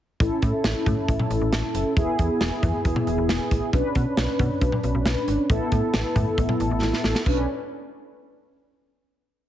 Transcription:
0.20 0.30 A1 loud
0.20 1.93 C#4 medium
0.20 1.93 E4 medium
0.20 1.93 A4 medium
0.20 kick loud
0.20 closed hi-hat medium
0.42 0.53 A2 medium
0.42 kick medium
0.42 closed hi-hat medium
0.64 0.74 A1 loud
0.64 snare loud
0.64 closed hi-hat medium
0.86 0.97 A2 loud
0.86 kick medium
0.86 closed hi-hat medium
0.86 mid tom medium
1.08 1.19 A1 loud
1.08 kick medium
1.08 closed hi-hat medium
1.19 mid tom medium
1.30 1.41 A1 loud
1.30 closed hi-hat medium
1.41 1.52 A1 medium
1.52 1.63 A1 loud
1.52 snare loud
1.52 closed hi-hat medium
1.75 1.85 F#1 medium
1.75 closed hi-hat medium
1.97 2.07 E1 loud
1.97 3.70 B3 medium
1.97 3.70 E4 medium
1.97 3.70 G#4 medium
1.97 kick loud
1.97 closed hi-hat medium
2.19 2.29 E2 loud
2.19 kick medium
2.19 closed hi-hat medium
2.41 2.51 E1 loud
2.41 snare loud
2.41 closed hi-hat medium
2.63 2.73 E2 loud
2.63 kick medium
2.63 closed hi-hat medium
2.63 mid tom medium
2.85 2.95 E1 loud
2.85 kick medium
2.85 closed hi-hat medium
2.96 mid tom medium
3.07 3.17 E1 loud
3.07 closed hi-hat medium
3.18 3.28 E1 loud
3.29 3.39 E1 medium
3.29 snare loud
3.29 closed hi-hat medium
3.51 3.61 A1 medium
3.51 kick medium
3.51 closed hi-hat medium
3.73 3.83 B1 loud
3.73 5.46 C#4 medium
3.73 5.46 D4 medium
3.73 5.46 B4 medium
3.73 kick loud
3.73 closed hi-hat medium
3.95 4.06 B2 medium
3.95 kick medium
3.95 closed hi-hat medium
4.17 4.27 B1 loud
4.17 snare loud
4.17 closed hi-hat medium
4.39 4.50 B2 loud
4.39 kick medium
4.39 closed hi-hat medium
4.39 mid tom medium
4.61 4.72 B1 loud
4.61 kick medium
4.61 closed hi-hat medium
4.72 mid tom medium
4.83 4.94 B1 medium
4.83 closed hi-hat medium
4.95 5.05 B1 loud
5.06 5.16 B1 loud
5.06 snare loud
5.06 closed hi-hat medium
5.28 5.38 G#1 medium
5.28 closed hi-hat medium
5.50 5.60 A1 loud
5.50 7.23 B3 medium
5.50 7.23 E4 medium
5.50 7.23 A4 medium
5.50 kick loud
5.50 closed hi-hat medium
5.72 5.82 A2 loud
5.72 kick medium
5.72 closed hi-hat medium
5.94 6.04 A1 loud
5.94 snare loud
5.94 closed hi-hat medium
6.16 6.26 A2 medium
6.16 kick medium
6.16 closed hi-hat medium
6.16 mid tom medium
6.38 6.48 A1 loud
6.38 kick medium
6.38 closed hi-hat medium
6.49 mid tom medium
6.60 6.70 A1 loud
6.60 closed hi-hat medium
6.71 6.81 A1 medium
6.82 6.92 A1 loud
6.82 snare medium
6.93 snare medium
7.04 7.14 A1 medium
7.04 snare medium
7.15 snare medium
7.26 7.47 B1 loud
7.26 7.47 C#4 medium
7.26 7.47 D4 medium
7.26 7.47 B4 medium
7.26 kick loud
7.26 crash medium

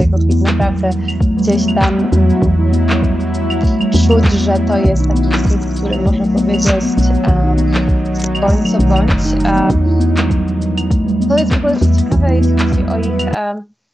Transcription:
0.00 2.03 E2 medium
0.00 0.15 E3 medium
0.00 4.83 F#3 medium
0.00 cabasa soft
0.16 0.29 E4 medium
0.27 0.46 B3 medium
0.27 4.85 E4 medium
0.27 cabasa medium
0.47 0.60 G3 medium
0.47 clap medium
0.47 cabasa soft
0.60 1.19 F#3 medium
0.60 kick medium
0.60 cabasa soft
0.78 cabasa soft
0.92 cabasa medium
1.08 cabasa soft
1.08 claves medium
1.21 1.36 A3 medium
1.21 kick medium
1.21 cabasa soft
1.37 1.50 G3 medium
1.37 cabasa soft
1.51 1.67 B3 medium
1.51 cabasa medium
1.68 cabasa soft
1.68 claves medium
1.81 kick loud
1.81 clap medium
1.81 cabasa soft
1.98 2.11 B3 medium
1.98 cabasa soft
2.12 2.31 E2 medium
2.12 cabasa medium
2.29 2.41 B3 medium
2.29 cabasa soft
2.42 3.65 E2 loud
2.42 2.57 E3 medium
2.42 kick loud
2.42 cabasa soft
2.59 2.71 E4 medium
2.72 2.88 B3 loud
2.72 cabasa medium
2.89 3.02 G3 medium
2.89 clap medium
2.89 cabasa soft
3.02 3.62 F#3 medium
3.02 kick loud
3.02 cabasa soft
3.20 cabasa soft
3.34 cabasa medium
3.50 cabasa soft
3.50 claves medium
3.63 3.83 B1 medium
3.63 3.78 A3 medium
3.63 kick medium
3.63 cabasa soft
3.80 3.92 G3 medium
3.80 cabasa soft
3.80 claves medium
3.93 4.76 E2 medium
3.93 4.09 B3 medium
3.93 cabasa medium
4.10 cabasa soft
4.10 claves medium
4.24 kick loud
4.24 clap medium
4.24 cabasa soft
4.40 4.53 B3 medium
4.40 cabasa soft
4.55 cabasa medium
4.71 4.83 B3 medium
4.71 cabasa soft
4.84 6.88 B1 loud
4.84 4.99 D#3 medium
4.84 9.69 F#3 medium
4.84 kick loud
4.84 cabasa soft
5.00 5.13 D#4 medium
5.14 5.30 B3 loud
5.14 cabasa medium
5.31 5.43 F#3 medium
5.31 clap medium
5.31 cabasa soft
5.44 6.04 F#3 medium
5.44 kick loud
5.44 cabasa soft
5.62 cabasa soft
5.76 cabasa medium
5.92 cabasa soft
5.92 claves medium
5.97 9.69 D#4 medium
6.05 6.20 A3 medium
6.05 kick medium
6.05 cabasa soft
6.22 6.34 F#3 loud
6.22 cabasa soft
6.36 6.52 B3 medium
6.36 cabasa medium
6.54 cabasa soft
6.54 claves medium
6.66 kick loud
6.66 clap medium
6.66 cabasa soft
6.83 6.96 B3 loud
6.83 cabasa soft
6.97 7.16 B1 medium
6.97 cabasa medium
7.13 7.26 B3 medium
7.13 cabasa soft
7.27 8.50 B1 loud
7.27 7.42 D#3 medium
7.27 kick loud
7.27 cabasa soft
7.43 7.56 D#4 medium
7.57 7.73 B3 medium
7.57 cabasa medium
7.74 7.87 F#3 medium
7.74 clap medium
7.74 cabasa soft
7.88 8.47 F#3 medium
7.88 kick loud
7.88 cabasa soft
8.05 cabasa soft
8.19 cabasa medium
8.35 cabasa soft
8.35 claves medium
8.48 8.68 A1 medium
8.48 8.63 A3 medium
8.48 kick loud
8.48 cabasa soft
8.64 8.77 F#3 medium
8.64 cabasa soft
8.64 claves medium
8.78 9.08 B1 medium
8.78 8.88 D#3 medium
8.78 cabasa medium
8.96 cabasa soft
8.96 claves medium
9.09 9.61 F#1 loud
9.09 kick loud
9.09 clap medium
9.09 cabasa soft
9.25 9.38 D#4 medium
9.25 cabasa soft
9.40 cabasa medium
9.55 9.68 B3 medium
9.55 cabasa soft
9.69 11.73 E2 loud
9.69 9.84 E3 medium
9.69 kick loud
9.69 open hi-hat soft
9.69 cabasa soft
9.76 13.35 B3 medium
9.86 9.98 E4 medium
9.99 10.15 B3 medium
9.99 cabasa medium
10.14 10.29 G3 medium
10.14 13.35 E4 medium
10.14 clap medium
10.14 open hi-hat medium
10.14 cabasa soft
10.19 13.35 B4 medium
10.29 10.89 F#3 medium
10.29 kick loud
10.29 open hi-hat soft
10.29 cabasa soft
10.48 cabasa soft
10.61 cabasa medium
10.77 open hi-hat soft
10.77 cabasa soft
10.77 claves medium
10.90 11.05 A3 medium
10.90 kick medium
10.90 open hi-hat soft
10.90 cabasa soft
11.06 11.19 G3 medium
11.06 cabasa soft
11.20 11.36 B3 medium
11.20 cabasa medium
11.31 13.35 F#4 medium
11.38 open hi-hat medium
11.38 cabasa soft
11.38 claves medium
11.51 kick loud
11.51 clap medium
11.51 open hi-hat soft
11.51 cabasa soft
11.67 11.80 B3 medium
11.67 cabasa soft
11.82 12.01 E2 medium
11.82 cabasa medium
11.97 12.10 B3 medium
11.97 open hi-hat soft
11.97 cabasa soft
12.11 13.34 E2 loud
12.11 12.26 E3 medium
12.11 kick loud
12.11 open hi-hat soft
12.11 cabasa soft
12.28 12.40 E4 medium
12.41 12.57 B3 loud
12.41 cabasa medium
12.58 12.71 G3 medium
12.58 clap medium
12.58 open hi-hat medium
12.58 cabasa soft
12.72 13.31 F#3 medium
12.72 kick medium
12.72 open hi-hat soft
12.72 cabasa soft
12.90 cabasa soft
13.03 cabasa medium
13.19 open hi-hat medium
13.19 cabasa soft
13.19 claves medium

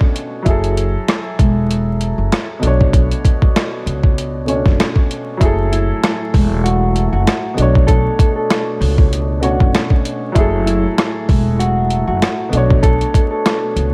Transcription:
0.00 0.44 B2 medium
0.00 0.45 A3 soft
0.00 0.47 C#4 soft
0.00 0.49 D4 soft
0.00 0.46 C#5 medium
0.00 kick medium
0.16 closed hi-hat medium
0.42 0.94 F#1 loud
0.42 2.57 F#3 medium
0.42 2.58 E4 medium
0.42 kick loud
0.42 closed hi-hat medium
0.48 2.59 G#4 medium
0.48 2.60 A4 medium
0.64 closed hi-hat medium
0.77 closed hi-hat medium
1.08 cross-stick medium
1.08 snare loud
1.08 closed hi-hat medium
1.39 2.14 E1 loud
1.39 kick medium
1.39 closed hi-hat medium
1.71 closed hi-hat medium
2.01 closed hi-hat medium
2.18 2.28 F#1 medium
2.32 cross-stick medium
2.32 snare loud
2.32 closed hi-hat medium
2.59 3.11 B1 medium
2.59 4.43 B2 medium
2.59 4.44 A3 medium
2.59 closed hi-hat medium
2.64 4.45 D4 medium
2.64 4.46 C#5 medium
2.81 kick medium
2.93 kick loud
2.93 closed hi-hat medium
3.11 closed hi-hat medium
3.25 kick loud
3.25 closed hi-hat medium
3.42 kick medium
3.56 cross-stick medium
3.56 snare loud
3.56 closed hi-hat medium
3.86 4.61 C#2 medium
3.86 closed hi-hat medium
4.03 kick medium
4.18 closed hi-hat medium
4.45 5.39 B2 soft
4.45 5.40 A3 soft
4.45 4.55 C#4 soft
4.45 5.41 C#5 medium
4.45 closed hi-hat medium
4.54 5.44 D4 soft
4.66 4.76 F#1 loud
4.66 kick medium
4.66 snare soft
4.80 cross-stick loud
4.80 snare loud
4.80 closed hi-hat medium
4.96 kick medium
5.11 closed hi-hat medium
5.37 5.89 F#1 loud
5.37 7.55 A2 medium
5.37 7.51 F#3 medium
5.37 7.55 A3 medium
5.37 7.53 E4 medium
5.37 7.55 E4 medium
5.37 kick loud
5.41 7.54 G#4 medium
5.41 7.55 A4 loud
5.41 closed hi-hat medium
5.72 6.17 E4 medium
5.72 closed hi-hat medium
6.04 cross-stick medium
6.04 snare loud
6.04 closed hi-hat medium
6.34 7.09 E1 loud
6.34 kick medium
6.34 open hi-hat soft
6.64 7.09 F#4 medium
6.64 closed hi-hat medium
6.96 closed hi-hat medium
7.12 7.23 F#1 medium
7.12 7.84 F#4 medium
7.27 cross-stick loud
7.27 snare loud
7.27 closed hi-hat medium
7.54 8.05 B1 medium
7.54 9.37 B2 medium
7.54 10.32 B2 medium
7.54 9.39 A3 medium
7.54 10.33 A3 medium
7.54 10.33 D4 medium
7.58 9.40 D4 medium
7.58 9.41 C#5 medium
7.58 closed hi-hat medium
7.75 kick medium
7.87 8.33 A4 loud
7.87 kick loud
7.87 closed hi-hat medium
8.19 kick loud
8.19 closed hi-hat medium
8.36 9.38 A4 medium
8.50 cross-stick medium
8.50 snare loud
8.50 closed hi-hat medium
8.80 9.56 C#2 medium
8.80 open hi-hat soft
8.98 kick loud
9.13 closed hi-hat medium
9.40 10.34 B2 medium
9.40 10.35 A3 soft
9.40 9.50 C#4 soft
9.40 9.70 F#4 medium
9.40 10.36 C#5 medium
9.40 closed hi-hat medium
9.49 10.39 D4 soft
9.60 9.71 F#1 loud
9.60 kick medium
9.75 cross-stick medium
9.75 snare loud
9.75 closed hi-hat medium
9.90 kick medium
10.05 closed hi-hat medium
10.32 10.84 F#1 loud
10.32 12.50 A2 medium
10.32 12.46 F#3 medium
10.32 12.50 A3 medium
10.32 12.48 E4 medium
10.32 12.50 E4 medium
10.32 kick loud
10.32 closed hi-hat medium
10.37 12.49 G#4 medium
10.37 12.50 A4 loud
10.66 11.12 E4 medium
10.66 closed hi-hat medium
10.98 cross-stick medium
10.98 snare loud
10.98 closed hi-hat medium
11.29 12.04 E1 loud
11.29 kick loud
11.29 open hi-hat soft
11.59 12.05 F#4 medium
11.59 closed hi-hat medium
11.90 closed hi-hat medium
12.07 12.18 F#1 medium
12.07 12.79 F#4 medium
12.22 cross-stick loud
12.22 snare loud
12.22 closed hi-hat medium
12.49 13.00 B1 medium
12.49 13.93 B2 medium
12.49 13.93 A3 medium
12.49 13.93 D4 medium
12.53 13.93 D4 medium
12.53 13.93 C#5 medium
12.53 closed hi-hat medium
12.70 kick medium
12.83 13.28 A4 loud
12.83 kick loud
12.83 closed hi-hat medium
13.01 closed hi-hat medium
13.14 kick loud
13.14 closed hi-hat medium
13.31 13.93 A4 medium
13.46 cross-stick medium
13.46 snare loud
13.46 closed hi-hat medium
13.76 13.93 C#2 medium
13.76 closed hi-hat medium

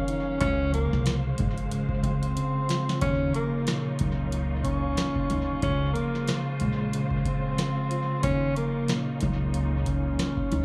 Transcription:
0.00 0.39 C#3 medium
0.00 0.39 D#3 medium
0.00 0.43 D#3 medium
0.00 0.41 F3 medium
0.00 0.41 F#3 medium
0.00 0.38 A#3 medium
0.00 0.37 C#4 medium
0.00 0.38 C#4 medium
0.00 0.40 C#4 medium
0.00 2.98 F5 medium
0.08 0.41 D#4 medium
0.08 closed hi-hat medium
0.40 0.84 C#2 loud
0.40 1.71 C#3 medium
0.40 2.99 F3 medium
0.40 2.99 G#3 medium
0.40 0.70 C#4 loud
0.40 2.99 C5 medium
0.40 kick loud
0.40 closed hi-hat loud
0.71 3.01 F3 medium
0.71 1.22 A#3 medium
0.71 closed hi-hat medium
0.93 1.31 C2 medium
0.93 snare soft
1.06 cross-stick medium
1.06 snare loud
1.06 closed hi-hat medium
1.38 1.67 G#1 medium
1.38 3.01 G#3 medium
1.38 kick loud
1.38 closed hi-hat medium
1.58 closed hi-hat medium
1.72 2.35 C#3 medium
1.72 closed hi-hat medium
1.89 kick medium
2.03 2.31 C#2 medium
2.03 2.97 C4 medium
2.03 3.02 C4 medium
2.03 kick medium
2.03 closed hi-hat medium
2.23 closed hi-hat medium
2.36 3.00 C#3 medium
2.36 closed hi-hat loud
2.69 3.02 F4 medium
2.69 snare loud
2.69 closed hi-hat medium
2.89 snare medium
3.01 3.29 D#2 loud
3.01 5.62 C#3 medium
3.01 5.60 C#3 medium
3.01 5.60 A#3 medium
3.01 5.60 C#4 medium
3.01 3.31 C#4 loud
3.01 5.60 D#4 medium
3.01 10.64 F4 medium
3.01 kick loud
3.01 closed hi-hat loud
3.34 5.63 F3 medium
3.34 3.83 A#3 medium
3.34 closed hi-hat medium
3.67 5.63 A#2 medium
3.67 cross-stick medium
3.67 snare loud
3.67 closed hi-hat medium
3.99 4.94 C#2 medium
3.99 5.63 F#3 medium
3.99 kick medium
3.99 closed hi-hat medium
4.32 closed hi-hat medium
4.64 5.58 C#4 medium
4.64 5.62 C#4 medium
4.64 kick medium
4.64 closed hi-hat medium
4.97 cross-stick medium
4.97 snare loud
4.97 closed hi-hat medium
5.15 kick loud
5.30 5.58 D2 medium
5.30 5.63 D#4 medium
5.30 closed hi-hat medium
5.62 5.90 C#2 loud
5.62 8.21 C#3 medium
5.62 6.27 C#3 medium
5.62 8.21 F3 medium
5.62 8.21 G#3 medium
5.62 5.92 C#4 loud
5.62 8.21 C5 medium
5.62 kick loud
5.62 closed hi-hat loud
5.93 8.23 F3 medium
5.93 6.43 A#3 medium
5.93 closed hi-hat medium
6.15 snare soft
6.28 6.93 C#3 medium
6.28 cross-stick medium
6.28 snare loud
6.28 closed hi-hat medium
6.60 7.55 A#1 medium
6.60 8.23 G#3 medium
6.60 closed hi-hat medium
6.93 7.57 C#3 medium
6.93 closed hi-hat medium
7.11 kick medium
7.25 8.24 C4 medium
7.25 8.21 C4 medium
7.25 kick medium
7.25 closed hi-hat medium
7.58 8.21 C#3 medium
7.58 cross-stick medium
7.58 snare loud
7.58 closed hi-hat loud
7.91 8.23 F4 medium
7.91 closed hi-hat medium
8.23 8.51 D#2 loud
8.23 10.64 C#3 medium
8.23 10.64 A#3 medium
8.23 8.53 C#4 loud
8.23 10.64 C#4 medium
8.23 10.64 D#4 medium
8.23 kick loud
8.23 closed hi-hat loud
8.56 10.64 F3 medium
8.56 9.05 A#3 medium
8.56 closed hi-hat medium
8.88 10.64 A#2 medium
8.88 cross-stick medium
8.88 snare loud
8.88 closed hi-hat medium
9.21 10.16 C#2 medium
9.21 10.64 F#3 medium
9.21 kick medium
9.21 closed hi-hat medium
9.54 closed hi-hat medium
9.86 10.64 C#4 medium
9.86 kick medium
9.86 closed hi-hat medium
10.19 cross-stick medium
10.19 snare loud
10.19 closed hi-hat medium
10.37 kick loud
10.52 10.64 D2 medium
10.52 10.64 D#4 medium
10.52 closed hi-hat medium

